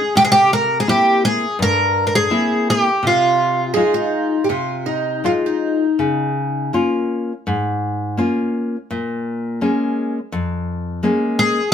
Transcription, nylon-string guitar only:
0.15 C3
0.87 A#3 C4 E4
1.59 G2
2.30 A#3 C4 E4
3.03 C3
3.76 G#3 D#4 F4
4.49 C3
5.24 G#3 D#4 F4
5.99 C#3
6.73 A#3 C#4 F4
7.47 G#2
8.17 A#3 C#4 F4
8.91 A#2
9.61 G#3 A#3 C#4
10.32 F2
11.03 G#3 A#3 C#4

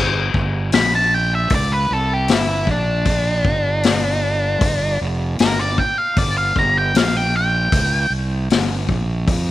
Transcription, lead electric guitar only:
0.74 B5
0.95 A5
1.14 G5
1.35 E5
1.55 D5
1.73 B4
1.93 A4
2.14 G4
2.32 E4
2.71 D4
5.41 A#4
5.59 D5
5.78 G5
5.98 F5
6.18 D5
6.38 F5
6.59 A#5
6.78 G5
6.97 F5
7.17 G5
7.37 G5

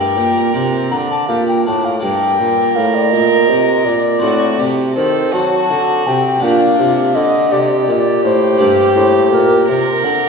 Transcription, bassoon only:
Already playing: G2
0.17 A#2
0.54 C3
0.91 D3
1.29 A#2
1.66 A2
2.03 G2
2.40 A#2
2.76 A2
3.12 A#2
3.49 C3
3.85 A#2
4.22 A2
4.59 C3
4.96 D#3
5.34 F#3
5.71 D3
6.07 C3
6.43 A#2
6.79 C3
7.15 D3
7.52 C3
7.88 A#2
8.24 A2
8.60 G2
8.96 A2
9.32 A#2
9.68 C3
10.04 D3

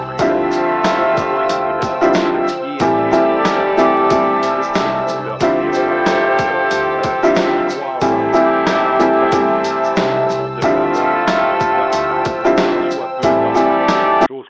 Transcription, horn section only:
0.18 A3 F4 A4
2.81 G4 A4 D5
5.41 G4 A4 C5
8.02 C4 E4 G4
10.62 A3 F4 A4
13.24 G4 A4 D5

